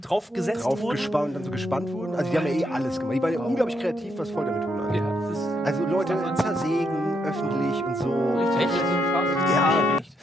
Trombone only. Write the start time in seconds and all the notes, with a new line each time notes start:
0.31 A#3
0.64 G#3
1.31 F#3
1.99 F3
2.67 C4
3.34 A#3
4.02 G#3
6.03 E3
6.36 F3
6.69 E3
7.03 G3
7.35 G#3
8.03 A#3
8.69 F3
9.02 F3
9.35 F#3
9.69 G#3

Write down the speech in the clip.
drauf gesetzt Drauf wurden? gespannt und dann so gespannt wurden. Also die haben ja eh alles gemacht. Die waren ja unglaublich kreativ, was Foltermethoden angeht. ja, das ist, Also Leute zersägen, öffentlich und so. richtig kreative Phase. Ja, echt.